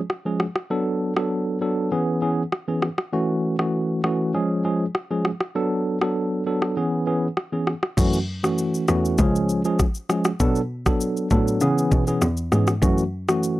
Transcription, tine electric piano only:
0.25 F3 G#3 C#4 G#4
0.70 F#3 B3 D4 A4
1.16 F#3 B3 D4 A4
1.61 F#3 B3 D4 A4
1.92 E3 B3 C#4 G#4
2.22 E3 B3 C#4 G#4
2.68 E3 B3 C#4 G#4
3.13 E3 A3 C#4 F#4
3.59 E3 A3 C#4 F#4
4.04 E3 A3 C#4 F#4
4.34 F3 G#3 C#4 G#4
4.65 F3 G#3 C#4 G#4
5.11 F3 G#3 C#4 G#4
5.55 F#3 B3 D4 A4
6.02 F#3 B3 D4 A4
6.46 F#3 B3 D4 A4
6.77 E3 B3 C#4 G#4
7.07 E3 B3 C#4 G#4
7.52 E3 B3 C#4 G#4
7.97 E3 A3 C#4 F#4
8.44 E3 A3 C#4 F#4
8.88 E3 A3 C#4 F#4
9.18 F3 G#3 C#4 G#4
9.65 F3 G#3 C#4 G#4
10.09 F3 G#3 C#4 G#4
10.40 F#3 B3 D4 A4
10.86 F#3 B3 D4 A4
11.31 F#3 B3 D4 A4
11.61 E3 B3 C#4 G#4
12.07 E3 B3 C#4 G#4
12.52 E3 B3 C#4 G#4
12.82 E3 A3 C#4 F#4
13.28 E3 A3 C#4 F#4

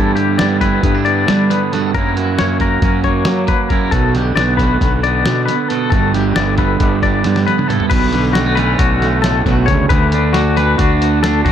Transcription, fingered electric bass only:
Already playing: G2
0.41 G2
0.83 G2
1.30 G3
1.95 F#2
2.41 F#2
2.82 F#2
3.27 F#3
3.92 B1
4.36 B1
4.81 B1
5.27 B2
5.92 G1
6.37 G1
6.80 G1
7.26 G2
7.92 B1
8.80 B1
9.46 B1
9.68 D2
9.90 D2
10.79 D2
11.45 A1

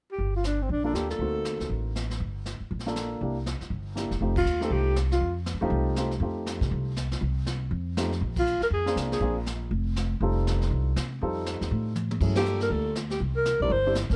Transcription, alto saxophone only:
0.12 G4
0.36 F4
0.46 D4
0.62 C4
0.72 D4
0.85 D4
0.95 G4
1.10 A4
4.38 F4
4.63 A4
4.73 G4
5.13 F4
8.39 F4
8.63 A#4
8.73 G#4
9.13 G#4
12.37 G4
12.62 A#4
12.72 A4
13.11 G4
13.36 A#4
13.62 D5
13.72 C5

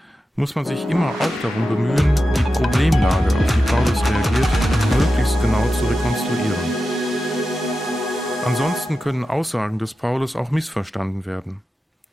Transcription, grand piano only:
0.65 F#3 G#3 C#4 D#4
0.93 F#3 G#3 C#4 F#4
1.21 G#3 A#3 C#4 F#4
1.59 F#3 G#3 C#4 D#4
1.88 F#3 G#3 C#4 D#4
2.16 F#3 G#3 C#4 D#4
2.44 F#3 G#3 C#4 F#4
2.72 G#3 A#3 C#4 F#4
3.10 G#3 B3 D#4 E4
3.39 G#3 B3 D#4 E4
3.67 G#3 B3 D#4 E4
3.95 G#3 B3 D#4 E4
4.23 A#3 B3 D#4 G#4
4.61 A#3 B3 D#4 F#4
4.90 F#3 G#3 C#4 D#4
4.97 F#3 G#3
5.01 C#4 D#4

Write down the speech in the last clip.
muss man sich immer auch darum bemühen, die Problemlage, auf die Paulus reagiert, möglichst genau zu rekonstruieren. Ansonsten können Aussagen des Paulus auch missverstanden werden.